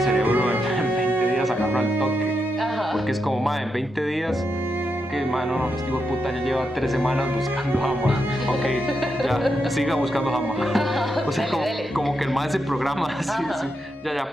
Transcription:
Already playing: C#2 G#3 C#4 F#4 G#4 C#5
0.25 A#2 F#3 C#4 G#4 C#5
0.70 F#4
1.57 G#2 G#3 C#4 D#4 C#5 D#5
2.92 G#2 G#3 D#4 C5
4.27 F2 G#3 C#4 C#5
4.32 F4
5.15 F#4
5.56 D#2 C4 D#4 G#4 C5
6.01 F#4
6.82 C#2 C#4 F4 A#4 C#5
7.47 G#4
7.69 F#4
8.05 C2 G#3 D#4 G#4 D#5
8.48 F4
9.29 A#1 F3 C#4 F4 A#4 C#5
10.14 D#4
10.54 G#2 G#3 F4 F#4 C5
10.58 C5
11.03 D#4
11.13 F4
11.20 D#4
11.30 F4
11.37 D#4
11.44 F4
11.52 D#4
11.90 C#2 G#3 C#4 F4 C#5
13.27 F5
13.74 D#5

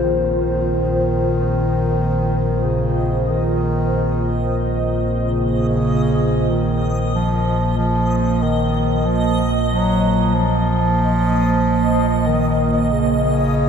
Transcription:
Already playing: A#3 F4 C5
0.00 A#1 A#2 D#3 D#5
2.64 C#3
3.29 D#3
5.24 C#3
6.50 D#3
7.15 F3
7.78 F3
8.43 D#3
9.06 F3
9.69 F#3
10.35 F3
12.27 D#3
12.92 C#3

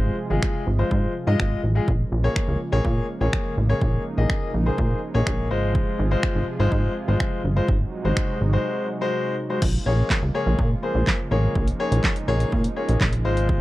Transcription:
Already playing: G#1 C3 F3 G#3 F4 G#4 C5
0.30 G#1 G#3 F4 G#4
0.43 finger snap, kick
0.67 G#1
0.79 G#3 F4 C5
0.91 G#2, kick
1.27 G#2 G#3 F4 D#5
1.40 G#1, finger snap, kick
1.64 A1
1.75 G#3 F4 G#4
1.88 A#1 C#3 A#3, kick
2.12 A#1
2.24 A#3 G#4 C#5
2.36 finger snap, kick
2.48 C#2
2.72 A#1 A#3 G#4 C#5
2.85 A#2, kick
3.21 A#1 A#3 G#4 C#5
3.33 finger snap, kick
3.57 A1
3.69 A#3 G#4 C#5
3.81 A#1 D#4, kick
4.17 A#1 A#3 G#4 D#5
4.30 finger snap, kick
4.54 A#1
4.66 A#3 G#4 C5
4.78 A#2, kick
5.14 A#1 A#3 G#4 C#5
5.27 A#1, finger snap, kick
5.50 G#1 C3 F3 G#3 F4 G#4 C5
5.75 kick
5.99 G#1
6.11 G#3 F4 C5
6.23 finger snap, kick
6.35 G#1
6.59 G#1 G#3 F4 C5
6.72 G#2, kick
7.08 G#1 G#3 F4 C5
7.20 finger snap, kick
7.44 G1
7.56 G#3 F4 C5
7.68 G#1 C3 F#3 G#3 D#4 F#4, kick
8.05 G#1 G#3 F#4 C5
8.17 finger snap, kick
8.41 G#1
8.53 G#3 F#4 C5
9.01 G#3 F#4 C5
9.50 G#3 F#4 C5
9.62 A#1 C#3 F3 G#3 A#3 F4, kick, crash
9.86 A#1 A#3 G#4 C#5
10.10 kick, snare, clap
10.22 C#2
10.34 A#3 G#4 C#5
10.47 A#1
10.59 A#2, kick
10.82 A#3 G#4 C5
10.95 A#1
11.07 kick, snare, clap
11.31 A1 A#3 G#4 C#5
11.55 A#1 D#4, kick
11.68 closed hi-hat
11.79 A#3 G#4 C#5
11.92 A#1, closed hi-hat
12.04 kick, snare, clap
12.16 closed hi-hat
12.27 A#1 A#3 G#4 C#5
12.40 closed hi-hat
12.52 A#2, kick
12.64 closed hi-hat
12.76 A#3 G#4 C#5
12.89 A#1, closed hi-hat
13.01 A#1, kick, snare, clap
13.13 closed hi-hat
13.25 G#1 C3 G#3 F4 G#4 C5
13.37 closed hi-hat
13.49 kick

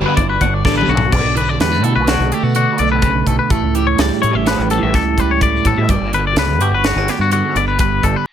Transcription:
Already playing: G2 D3 G3 B3 D4 F#4
0.06 B4
0.17 G1 E4 D5, muted overdriven electric guitar stroke, kick, closed hi-hat
0.29 F#4 B4
0.41 G1 D4 F#5, muted overdriven electric guitar stroke, kick, closed hi-hat
0.54 D5
0.64 A1 G2 D3 G3 B3 D4 A4 D5, kick, snare
0.77 B4, mid tom
0.88 B1 B3 F#4, muted overdriven electric guitar stroke
0.97 floor tom
1.10 B1 B2 D5, kick, crash
1.24 B1
1.35 D3 B4, closed hi-hat
1.49 D5
1.60 E2 G3 B4, snare, closed hi-hat
1.72 A3
1.83 B2 E4 A4, closed hi-hat
1.95 B1 F#4 B4
2.07 D4 F#4, snare, closed hi-hat
2.20 B1
2.32 A3 G4, closed hi-hat
2.43 B2 F#4
2.55 D3 F#4, closed hi-hat
2.78 B1 A3 D5, closed hi-hat
2.92 B4
3.02 C#3 B4, kick, closed hi-hat
3.26 B1 B2 A4, kick, closed hi-hat
3.39 B4
3.50 A1 A2 A4, kick, closed hi-hat
3.63 C#2
3.75 E3 G4, closed hi-hat
3.87 C#5
3.98 C#2 G3 D5, snare, closed hi-hat
4.22 A2 E4 C#5, closed hi-hat
4.33 A1 G4 E5
4.46 C#4 B4, snare, closed hi-hat
4.59 A1
4.70 G3 A4, closed hi-hat
4.83 A1 E5
4.94 C#2 E3 A4, kick, snare, closed hi-hat
5.18 G3 B4, kick, closed hi-hat
5.31 C#5
5.41 A2 D5, kick, closed hi-hat
5.65 A2 E3 A4, kick, closed hi-hat
5.77 A2 E5
5.89 G1 G2 D5, kick, closed hi-hat
6.01 G1
6.13 D3 B4, closed hi-hat
6.27 D5
6.36 C#2 B3 B4, snare, closed hi-hat
6.60 G2 F#4 G4, closed hi-hat
6.72 G1 B4
6.84 B3 F#4, snare, closed hi-hat
6.96 G1 D4
7.08 B3 G4, snare, closed hi-hat
7.19 G2 F#4
7.31 D3 F#4, closed hi-hat
7.55 G1 B3 D5, closed hi-hat
7.68 B4
7.79 G2 B4, kick, closed hi-hat
8.03 G1 D3 A4, kick, closed hi-hat
8.16 B4

